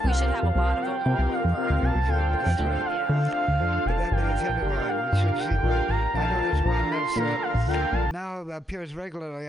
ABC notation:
X:1
M:4/4
L:1/16
Q:1/4=118
K:Dm
V:1 name="Soft synth lead"
f4 f2 g4 f4 a2 | g6 f4 f4 a2 | g6 f4 g4 b2 | a2 a2 b2 c'2 b2 f2 g2 a2 |]
V:2 name="Analog polysynth"
[CFGBf]3 z [CFGBf]3 z [CFGBf]3 z [CFGBf]3 z | [DFAcf]3 z [DFAcef]3 z [DFAcef]3 z [DFAcf]3 z | [DFGBf]3 z [DFGBf]3 z [DFGBf]3 z [DFGABf]3 z | [^CDFABf]3 z [DFABf]3 z [DFABf]3 z [DFABf]3 z |]
V:3 name="Analog synth bass" clef=bass
C,,3 F,, C,,2 z2 C, C,, z F,, z D,, C,, C,, | D,,3 F,, D,,2 z2 D,2 z D,, F,,2 F,,,2 | G,,,3 B,,, G,,,2 z2 G,,2 z G,,, B,,,2 A,,,2 | B,,,3 D,, B,,,2 z2 B,,2 z B,,, D,,2 B,,,2 |]